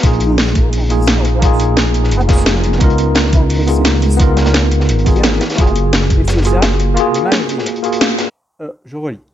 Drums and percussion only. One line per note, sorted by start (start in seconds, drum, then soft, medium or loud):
0.03 kick loud
0.03 closed hi-hat medium
0.13 closed hi-hat soft
0.20 closed hi-hat medium
0.38 snare loud
0.38 closed hi-hat medium
0.47 snare medium
0.55 kick loud
0.55 closed hi-hat medium
0.73 closed hi-hat medium
0.73 open hi-hat medium
0.90 closed hi-hat medium
1.08 snare loud
1.08 closed hi-hat medium
1.17 snare soft
1.25 closed hi-hat medium
1.42 kick loud
1.42 closed hi-hat medium
1.59 closed hi-hat medium
1.77 snare loud
1.77 closed hi-hat medium
1.94 closed hi-hat medium
2.04 snare soft
2.11 closed hi-hat medium
2.21 closed hi-hat soft
2.29 kick loud
2.29 snare loud
2.29 closed hi-hat medium
2.37 snare soft
2.46 snare loud
2.46 closed hi-hat medium
2.55 snare medium
2.64 closed hi-hat medium
2.72 snare soft
2.80 kick loud
2.80 closed hi-hat medium
2.90 closed hi-hat soft
2.98 closed hi-hat medium
3.15 snare loud
3.15 closed hi-hat medium
3.25 snare soft
3.33 kick loud
3.33 closed hi-hat medium
3.50 closed hi-hat medium
3.50 open hi-hat medium
3.67 closed hi-hat medium
3.85 snare loud
3.85 closed hi-hat medium
3.94 snare soft
4.02 closed hi-hat medium
4.19 kick loud
4.19 closed hi-hat medium
4.37 snare loud
4.37 closed hi-hat medium
4.46 snare loud
4.46 closed hi-hat medium
4.53 snare loud
4.53 closed hi-hat medium
4.71 closed hi-hat medium
4.80 snare medium
4.89 closed hi-hat medium
4.99 closed hi-hat soft
5.06 kick loud
5.06 closed hi-hat medium
5.16 closed hi-hat soft
5.24 snare loud
5.24 closed hi-hat medium
5.32 snare medium
5.41 snare loud
5.41 closed hi-hat medium
5.50 snare medium
5.50 closed hi-hat medium
5.54 snare medium
5.54 closed hi-hat medium
5.58 kick loud
5.58 closed hi-hat medium
5.67 closed hi-hat soft
5.76 closed hi-hat medium
5.93 snare loud
5.93 closed hi-hat medium
6.02 snare medium
6.10 kick loud
6.10 closed hi-hat medium
6.27 snare medium
6.27 closed hi-hat medium
6.37 snare soft
6.45 closed hi-hat medium
6.62 snare loud
6.62 closed hi-hat medium
6.72 snare soft
6.79 closed hi-hat medium
6.97 closed hi-hat medium
7.14 closed hi-hat medium
7.32 snare loud
7.32 closed hi-hat medium
7.49 closed hi-hat medium
7.58 snare medium
7.66 closed hi-hat medium
7.76 closed hi-hat soft
7.84 closed hi-hat medium
7.92 closed hi-hat medium
8.01 snare loud
8.01 closed hi-hat medium
8.01 closed hi-hat soft
8.10 closed hi-hat medium
8.18 snare loud
8.18 closed hi-hat medium